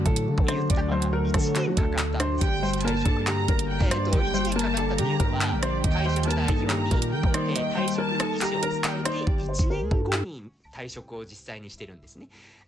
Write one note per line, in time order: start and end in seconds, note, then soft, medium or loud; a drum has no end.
0.00 0.70 D3 loud
0.00 5.80 D3 medium
0.00 0.27 F#3 medium
0.00 2.38 F#3 medium
0.00 0.48 A3 medium
0.00 2.38 A3 medium
0.00 0.47 D4 medium
0.00 2.38 F#4 loud
0.05 0.29 A2 loud
0.05 0.46 A4 medium
0.05 kick medium
0.05 closed hi-hat medium
0.16 closed hi-hat medium
0.27 0.37 D3 loud
0.38 0.69 D3 loud
0.38 kick medium
0.48 1.33 D4 medium
0.48 0.67 C5 medium
0.48 cross-stick loud
0.48 closed hi-hat medium
0.70 1.32 D2 loud
0.70 1.54 D3 loud
0.70 0.88 D5 medium
0.70 kick loud
0.70 closed hi-hat medium
0.91 1.98 F#3 medium
0.91 1.10 C5 medium
1.02 closed hi-hat medium
1.13 2.20 A3 medium
1.13 1.31 A#4 medium
1.34 1.68 D3 loud
1.34 2.18 D4 medium
1.34 1.53 A4 medium
1.34 kick loud
1.34 cross-stick loud
1.34 closed hi-hat medium
1.56 2.40 D3 medium
1.56 1.74 F#4 medium
1.56 clap medium
1.56 closed hi-hat medium
1.66 1.76 F#3 loud
1.77 2.39 D2 loud
1.77 2.18 A4 medium
1.77 kick medium
1.77 closed hi-hat medium
1.98 clap loud
1.98 closed hi-hat medium
2.20 2.41 D4 medium
2.20 2.39 C5 medium
2.20 cross-stick loud
2.20 closed hi-hat medium
2.41 3.03 G1 loud
2.41 3.26 D3 loud
2.41 9.23 G3 medium
2.41 5.81 A#3 medium
2.41 2.60 G4 medium
2.41 9.23 G4 medium
2.41 2.82 G5 loud
2.41 kick loud
2.41 closed hi-hat medium
2.63 3.70 G3 medium
2.63 2.81 C5 medium
2.73 closed hi-hat medium
2.81 3.91 A#3 medium
2.81 3.24 A5 loud
2.81 closed hi-hat medium
2.85 3.03 A#4 medium
2.85 closed hi-hat medium
3.05 3.47 G2 loud
3.05 3.90 D4 medium
3.05 3.24 A4 medium
3.05 kick medium
3.05 closed hi-hat medium
3.26 4.11 D3 medium
3.26 3.45 G4 medium
3.26 3.68 A#5 medium
3.26 clap loud
3.26 closed hi-hat medium
3.48 3.79 G1 loud
3.48 3.89 A#4 medium
3.48 kick medium
3.48 closed hi-hat medium
3.59 closed hi-hat medium
3.70 3.90 G5 medium
3.81 4.11 G2 loud
3.81 kick medium
3.91 4.76 D4 medium
3.91 4.10 C5 medium
3.91 4.11 D5 medium
3.91 cross-stick loud
3.91 closed hi-hat medium
4.12 5.00 G1 loud
4.12 4.97 D3 loud
4.12 4.31 G4 medium
4.12 4.53 G5 loud
4.12 kick loud
4.12 closed hi-hat medium
4.34 5.41 G3 medium
4.34 4.52 C5 medium
4.45 closed hi-hat soft
4.52 5.63 A#3 medium
4.52 4.74 A#4 medium
4.52 4.96 A5 loud
4.52 closed hi-hat medium
4.59 closed hi-hat medium
4.77 5.62 D4 medium
4.77 4.96 A4 medium
4.77 closed hi-hat medium
4.98 5.19 D3 loud
4.98 5.84 D3 medium
4.98 5.17 G4 medium
4.98 5.39 A#5 medium
4.98 closed hi-hat medium
5.20 5.53 G2 loud
5.20 5.60 A#4 medium
5.20 kick medium
5.20 closed hi-hat medium
5.41 5.62 G5 medium
5.41 clap loud
5.41 closed hi-hat medium
5.52 5.83 A#1 loud
5.63 5.84 D4 medium
5.63 5.81 C5 medium
5.63 5.83 D5 medium
5.63 cross-stick loud
5.63 closed hi-hat medium
5.84 6.46 D#2 loud
5.84 9.24 D#3 medium
5.84 6.69 D#3 loud
5.84 9.24 A#3 medium
5.84 6.03 D#5 medium
5.84 6.24 G5 loud
5.84 kick loud
5.84 closed hi-hat medium
6.05 7.13 G3 medium
6.05 6.24 C5 medium
6.16 closed hi-hat medium
6.23 7.34 A#3 medium
6.23 6.67 A5 loud
6.23 closed hi-hat medium
6.28 6.46 A#4 medium
6.28 closed hi-hat medium
6.48 6.90 G2 loud
6.48 7.33 D#4 medium
6.48 6.67 A4 medium
6.48 kick loud
6.48 closed hi-hat medium
6.69 7.54 D#3 medium
6.69 6.88 G4 medium
6.69 7.10 A#5 loud
6.69 clap loud
6.69 closed hi-hat medium
6.91 7.14 A#2 loud
6.91 7.32 A#4 medium
6.91 kick medium
6.91 closed hi-hat medium
7.02 closed hi-hat medium
7.13 7.23 D#3 loud
7.13 7.33 G5 medium
7.23 7.54 D#3 loud
7.23 kick medium
7.34 8.18 D#4 medium
7.34 7.53 C5 medium
7.34 7.55 D5 medium
7.34 cross-stick loud
7.34 closed hi-hat medium
7.55 8.40 D#3 medium
7.55 7.74 D#5 medium
7.55 7.96 G5 medium
7.55 closed hi-hat medium
7.77 8.84 G3 medium
7.77 7.95 C5 medium
7.88 closed hi-hat medium
7.98 9.05 A#3 medium
7.98 8.17 A#4 medium
7.98 8.39 A5 loud
8.19 9.04 D#4 medium
8.19 8.38 A4 medium
8.19 cross-stick loud
8.19 closed hi-hat medium
8.41 9.27 D#3 medium
8.41 8.60 G4 medium
8.41 8.81 A#5 loud
8.41 clap medium
8.41 closed hi-hat medium
8.63 9.03 A#4 medium
8.63 closed hi-hat medium
8.84 9.05 G5 medium
8.84 clap loud
8.84 closed hi-hat medium
9.05 9.27 D#4 medium
9.05 9.24 C5 medium
9.05 9.26 D5 medium
9.05 cross-stick loud
9.05 closed hi-hat medium
9.27 9.58 G1 loud
9.27 9.45 G4 medium
9.27 kick loud
9.49 9.67 C5 medium
9.59 9.82 G1 loud
9.59 kick medium
9.70 9.88 A#4 medium
9.81 9.91 D2 loud
9.91 10.25 G2 loud
9.91 10.10 A4 medium
9.91 kick medium
10.12 10.25 G4 medium
10.12 clap loud